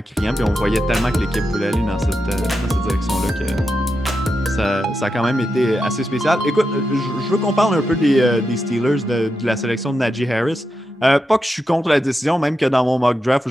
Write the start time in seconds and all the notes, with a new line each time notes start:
0.17 F1 F3 G#3 F4 G4 G#4 A#4 G5 F6, kick, closed hi-hat
0.37 closed hi-hat
0.46 F1 F3 F4 G4 G#4, kick
0.56 C6, closed hi-hat
0.75 C5, closed hi-hat
0.95 E6, clap, closed hi-hat
1.14 F1 F3 F4 G4 A#4 F6, kick, closed hi-hat
1.34 G#6, cross-stick, closed hi-hat
1.53 F6
1.73 A#1 A#3 C#4 F4 A#4 C#5 F5 A#5, kick, closed hi-hat
1.93 G#1
2.02 A#1 A#3 A#4 C#5 F5, kick
2.12 A#1 F6, closed hi-hat
2.32 F5, closed hi-hat
2.38 A#3 A#4 C#5, closed hi-hat
2.42 E5, closed hi-hat
2.51 clap, closed hi-hat
2.69 A#1 A#3 A#4 C#5 F5 C#6, kick, closed hi-hat
2.90 A#1, kick, cross-stick, closed hi-hat
3.09 C#5 A#5, open hi-hat
3.28 C2 C3 G3 E4 C5 G6, kick, closed hi-hat
3.48 closed hi-hat
3.57 C2 C3 G3 E4 C5, kick
3.68 C6, closed hi-hat
3.87 closed hi-hat
4.07 E6, clap, closed hi-hat
4.25 C2 C3 G3 E4 C5 F6, kick, closed hi-hat
4.46 G6, cross-stick, closed hi-hat
4.65 E6
4.84 C#3 G#3 F4 G#5
5.24 F6
5.82 C#6
6.21 C6
6.41 G3 G#3 F4 C6